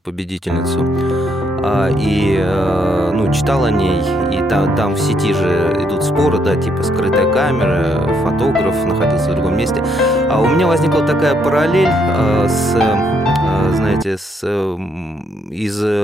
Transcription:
grand piano
0.49 F2
0.64 G4
0.78 C3
0.96 G4
1.11 C4
1.27 G4
1.42 C4
1.58 G4
1.74 C3
1.89 D2
2.05 E4
2.19 A2
2.36 E4
2.52 D4
2.66 E4
2.83 D4
2.97 E4
3.12 A2
3.27 D2
3.44 F4
3.59 D3
3.74 F4
3.89 C4
4.06 F4
4.20 C4
4.36 F4
4.52 D3
4.67 G2
4.86 G4
5.00 D3
5.17 G4
5.35 D4
5.50 G4
5.66 D4
5.83 G4
6.00 D3
6.15 F2 A4
6.34 G4
6.51 C3
6.66 G4
6.83 A3
6.99 G4
7.13 A3 C5
7.29 G4
7.46 C3
7.60 D2 D5
7.77 E4
7.94 A2
8.08 E4 A4
8.26 A3
8.42 E4
8.55 A3 E5
8.73 E4
8.88 A2
9.01 D2 D5
9.19 C4
9.36 D3
9.52 C4
9.68 A#3
9.84 C4
9.99 A#3 C5
10.15 C4
10.31 D3
10.44 G2 A#4
10.63 D4
10.78 D3
10.92 D4 D5
11.10 A#3
11.26 D4
11.41 A#3
11.56 D4
11.71 D3
11.85 F2 F5
12.01 F4
12.19 C3
12.34 F4
12.50 A3
12.66 F4
12.81 A3 G5
12.98 F4
13.12 C3
13.26 D2 A5
13.42 E4
13.58 A2
13.72 E4
13.89 A3

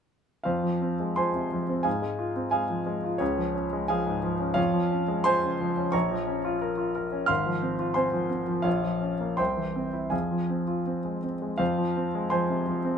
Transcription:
grand piano
0.43 F2 F4 C5 F5
0.63 F3
0.82 C4
1.00 G#3
1.16 F3 C5 G#5 C6
1.35 C3
1.52 F3
1.69 C4
1.83 G#2 G#4 F5 G#5
2.02 G#3
2.19 F4
2.36 C4
2.51 G#3 G#4 F5 G#5
2.70 F3
2.87 G#3
3.04 F4
3.18 C#2 C#4 G#4 C#5
3.37 F3
3.55 C#4
3.73 G#3
3.88 F3 G#4 F5 G#5
4.07 G#2
4.23 F3
4.40 C#4
4.54 F2 F4 C#5 F5
4.73 F3
4.91 C#4
5.08 G#3
5.24 F3 C5 G#5 C6
5.43 C#3
5.61 F3
5.77 C#4
5.92 A#1 C#5 A#5 C#6
6.11 F3
6.27 C#4
6.45 F4
6.61 A#4
6.78 F4
6.95 A#4
7.12 C#4
7.26 G#1 F5 C6 F6
7.46 F3
7.62 C4
7.79 F4
7.94 C4 C5 G#5 C6
8.13 F3
8.29 C4
8.47 F3
8.62 A#1 F4 C#5 F5
8.83 F3
9.01 C#4
9.21 A#3
9.37 C2 C5 G5 C6
9.57 E3
9.76 C4
9.93 E4
10.10 F2 G#4 F5 G#5
10.31 F3
10.50 C4
10.68 F4
10.86 C4
11.05 G#3
11.23 C4
11.42 G#3
11.58 F2 F4 C5 F5
11.78 F3
11.97 C4
12.15 G#3
12.30 F3 C5 G#5 C6
12.50 C3
12.67 F3
12.85 C4

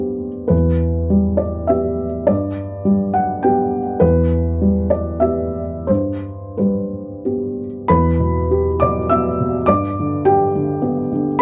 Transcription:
felt piano
Already playing: G2 G3 B3 G4 B4 C5
0.48 E2 B4
1.10 G3
1.37 D5
1.67 B3 G4 E5
2.27 G2 D5
2.85 G3
3.14 F#5
3.43 B3 G4 G5
4.00 E2 B4
4.61 G3
4.90 D5
5.20 B3 G4 E5
5.87 G2 C5
6.58 G3 B4
7.25 B3 G4
7.88 E2 B4 B5
8.20 B2
8.51 G4
8.80 B2 D5 D6
9.10 B3 E5 E6
9.40 B2
9.66 G2 D5 D6
10.00 D3
10.25 G4 G5
10.56 D3
10.82 B3
11.12 D3
11.39 B5

